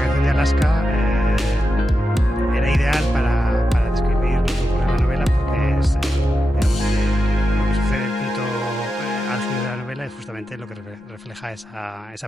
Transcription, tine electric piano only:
Already playing: C#3 C#4 F4 C5 D#5
0.42 C#3 C#4 F4 C5 D#5
0.60 G#3 D#4 F4 A#4 C5
1.77 G#3 D#4 F4 A#4 C5
2.15 A#3 F4 G#4 C5 C#5
3.51 A#3 F4 G#4 C5 C#5
3.70 F3 F4 G4 G#4
3.74 D#5
4.87 F3 F4 G4 G#4 D#5
5.24 C#3 C#4 F4 C5
5.28 D#5
6.59 G#3 D#4 F4
6.63 A#4 C5

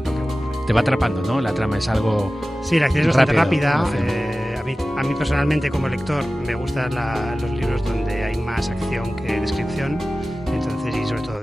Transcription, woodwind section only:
0.07 A#4 D#5 C6
1.02 A4 C#6
1.95 G#4 C6
3.84 G#4 F#5 B5
4.79 B4 F5 C#6
5.75 G#4 G#5
7.62 A4 F5
8.58 G#4 E5
9.51 D#5 F5 G5
10.47 F#4 C6

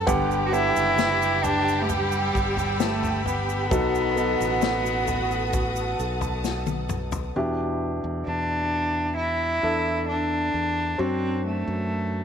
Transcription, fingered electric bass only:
0.07 G1
0.77 F#1
2.36 G1
3.71 B1
4.40 A1
5.99 B1
7.36 E2
8.04 E2
8.27 E2
9.63 E2
10.54 E2
10.99 F#2
11.68 F#2

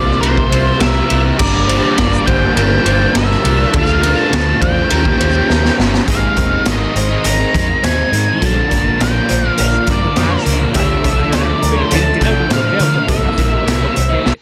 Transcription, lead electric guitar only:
Already playing: D5
0.21 C5
0.80 E5
1.39 D5
2.26 G5
3.17 E5
3.77 F5
4.18 A5
4.62 G5
6.10 F5
6.68 D#5
7.26 A#5
7.85 G#5
8.45 A5
9.02 G5
9.48 F5
9.60 F5
9.91 D5
10.76 E5
11.35 D5
11.81 C5
11.95 A5
12.24 G5
12.53 F5
13.09 E5

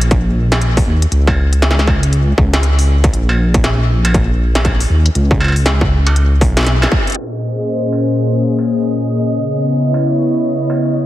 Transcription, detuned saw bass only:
Already playing: A#1
0.87 D#2
1.12 C#2
2.38 C#2
3.14 A#1
4.90 D#2
5.15 C#2
6.41 B1

